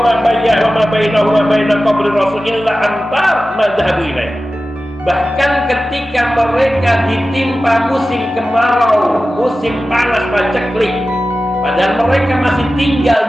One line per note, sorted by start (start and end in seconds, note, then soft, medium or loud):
0.00 0.54 B1 medium
0.00 0.54 D4 soft
0.00 0.53 B4 soft
0.00 0.54 D5 medium
0.00 0.20 F#5 medium
0.22 0.53 F#5 soft
0.49 3.81 A1 soft
0.49 1.29 A5 medium
0.76 1.56 E5 soft
1.03 3.81 C#4 soft
1.03 2.11 C#5 soft
1.30 1.83 A5 soft
1.57 2.39 E5 soft
1.85 5.23 A5 soft
2.12 3.81 C#5 soft
2.40 2.95 E5 soft
2.68 3.16 F#5 soft
2.96 3.49 E5 soft
3.24 3.69 F#5 soft
3.51 3.81 E5 soft
3.78 6.77 D2 medium
4.03 5.97 D4 soft
4.28 7.21 F#4 soft
4.52 5.72 A4 soft
4.76 7.70 D5 medium
4.99 5.48 F#5 soft
5.24 8.19 A5 medium
5.49 7.95 F#5 soft
5.73 7.46 A4 medium
5.98 6.48 D4 soft
6.22 6.77 A2 soft
6.49 6.97 D4 soft
6.73 9.69 F#2 medium
6.99 8.93 D4 soft
7.22 10.13 F#4 soft
7.47 8.67 A4 medium
7.71 10.60 D5 medium
7.96 8.43 F#5 medium
8.20 9.69 A5 medium
8.44 10.82 F#5 medium
8.68 9.69 A4 medium
8.94 9.40 D4 medium
9.16 13.06 F#3 soft
9.42 9.88 D4 medium
9.66 12.55 B1 medium
9.89 11.78 D4 soft
10.14 12.99 F#4 medium
10.37 11.53 B4 medium
10.61 13.14 D5 medium
10.83 11.29 F#5 medium
11.07 13.14 B5 medium
11.30 13.14 F#5 medium
11.54 13.14 B4 medium
11.79 12.26 D4 medium
12.03 12.55 F#2 soft
12.27 12.75 D4 medium
12.51 13.14 D2 medium
12.76 13.14 D4 medium
13.00 13.14 F#4 medium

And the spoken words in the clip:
ma bayya wa ma bainahu wa baina qabri Rasul illa antar madhhabu ilaih. Bahkan ketika mereka ditimpa musim kemarau, musim panas paceklik, Padahal mereka masih tinggal